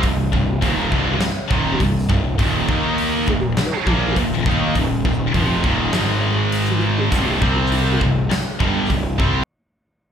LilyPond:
<<
  \new Staff \with { instrumentName = "Distorted electric guitar" } { \clef bass \time 4/4 \key c \minor \tempo 4 = 102 <c, g,>8 <c, g,>8 <ees, bes, ees>8 <c, g, c>8 r8 <ees, bes, ees>8 <c, g,>8 <c, g,>8 | <ees, bes, ees>8 <ees bes ees'>4 <ees, bes,>8 r8 <bes, f bes>8 <ees, bes,>8 <ees bes ees'>8 | <ees, bes,>8 <ees, bes,>8 <f, c f>8 <ees, bes, ees>8 <aes, ees aes>2 | <c, g, c>8 <c g c'>4 <c, g,>8 r8 <g, d g>8 <c, g,>8 <c g c'>8 | }
  \new Staff \with { instrumentName = "Distorted electric guitar" } { \clef bass \time 4/4 \key c \minor <c, g,>8 <c, g,>8 <ees, bes, ees>8 <c, g, c>8 r8 <ees, bes, ees>8 <c, g,>8 <c, g,>8 | <ees, bes, ees>8 <ees bes ees'>4 <ees, bes,>8 r8 <bes, f bes>8 <ees, bes,>8 <ees bes ees'>8 | <ees, bes,>8 <ees, bes,>8 <f, c f>8 <ees, bes, ees>8 <aes, ees aes>2 | <c, g, c>8 <c g c'>4 <c, g,>8 r8 <g, d g>8 <c, g,>8 <c g c'>8 | }
  \new Staff \with { instrumentName = "Picked electric bass" } { \clef bass \time 4/4 \key c \minor c,,8 c,,8 ees,,8 c,,8 r8 ees,,8 c,,8 c,,8 | ees,,8 ees,4 ees,,8 r8 bes,,8 ees,,8 ees,8 | ees,,8 ees,,8 f,,8 ees,,8 aes,,2 | c,,8 c,4 c,,8 r8 g,,8 c,,8 c,8 | }
  \new DrumStaff \with { instrumentName = "Drums" } \drummode { \time 4/4 <hho bd>8 bd8 <hho bd>8 bd8 <hho sn>8 bd8 <hho bd>8 bd8 | <hho bd>8 bd8 hho8 bd8 <hho sn>8 bd8 <hho bd>8 bd8 | <hho bd>8 bd8 <hho bd>8 bd8 <hho sn>4 hho4 | <hho bd>8 bd8 hho8 bd8 <hho sn>8 bd8 <hho bd>8 bd8 | }
>>